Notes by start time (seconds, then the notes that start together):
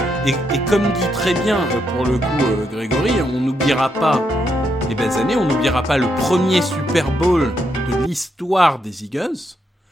Already playing: F3 F4 F5
0.00 C5
0.15 C2, cowbell, high conga, maracas
0.32 A3 A4 C5, cowbell, high conga, low agogo, maracas
0.49 F3 F4 F5, high conga, low agogo, claves, maracas
0.67 A#1 D5, cowbell, high conga, low timbale, maracas
0.84 F3 F4 F5, cowbell, high conga, maracas
1.01 A#3 A#4 C5, cowbell, high conga, low agogo, claves, maracas
1.18 F3 F4 C5 F5, high conga, maracas
1.36 cowbell, high conga, low timbale, low agogo, maracas
1.52 F2 F3 F4 C5 F5, high conga, maracas
1.70 C5, cowbell, high conga, low conga, low agogo, claves, maracas
1.87 A#3 A#4 C5, high conga, low agogo, maracas
2.05 C2, cowbell, high conga, low timbale, maracas
2.22 E3 E4 A4 E5, cowbell, high conga, low agogo, claves, maracas
2.39 C2 C4 E4 G4 C5, cowbell, high conga, high timbale, claves, maracas
2.91 C2 C4 E4 G4 C5, cowbell, high conga, high timbale, claves, maracas
3.08 C2 C4 E4 G4 C5, cowbell, high conga, high timbale, claves, maracas
3.60 C2 C4 E4 G4 C5, cowbell, high conga, high timbale, claves, maracas
3.78 high bongo, high timbale, claves, maracas
3.95 A3 C4 C5 C6, high bongo, high conga, high timbale, maracas
4.12 A3 A4 A5, high bongo, high conga, low timbale, maracas
4.29 C2 F3 F4 F5, high conga, maracas
4.47 C4, high bongo, high conga, low conga, high timbale, claves, maracas
4.63 A3 A4 A5, high bongo, high conga, low conga, maracas
4.81 G#1, high bongo, low bongo, high conga, high timbale, low timbale, maracas
4.98 C4 G#4 G#5 G#6, high bongo, high conga, high timbale, claves, maracas
5.14 G#3 G#4 G#5, high bongo, high conga, maracas
5.33 high bongo, high conga, high timbale, maracas
5.49 C4 D#4 C5 C6, high bongo, high conga, high timbale, low timbale, claves, maracas
5.66 D#2 D#4 D#5 D#6, high bongo, high conga, high timbale, maracas
5.84 high bongo, high conga, maracas
6.01 F2 G#3 C4 G#4 G#5, high bongo, high conga, high timbale, claves, maracas
6.18 G2, high bongo, low bongo, high conga, high timbale, low timbale, maracas
6.36 B3 B4 B5, high conga, maracas
6.53 D4, high bongo, high conga, high timbale, claves, maracas
6.70 D4 D5 D6, high bongo, high conga, high timbale, maracas
6.87 B3 B4 B5, high bongo, high conga, low timbale, maracas
7.05 D2 G3 G4 G5, high conga, maracas
7.23 high bongo, high conga, low conga, high timbale, claves, maracas
7.40 B3 B4 B5, high bongo, high conga, low conga, maracas
7.57 C2, high bongo, low bongo, high conga, high timbale, low timbale, maracas
7.74 G4 G5 G6, high bongo, high conga, high timbale, claves, maracas
7.91 G3 G4 G5, high bongo, high conga, maracas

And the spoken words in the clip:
Et, et comme dit très bien euh, pour le coup euh, Grégory, on n'oubliera pas les belles années, on n'oubliera pas le premier Super Bowl de l'histoire des Eagles.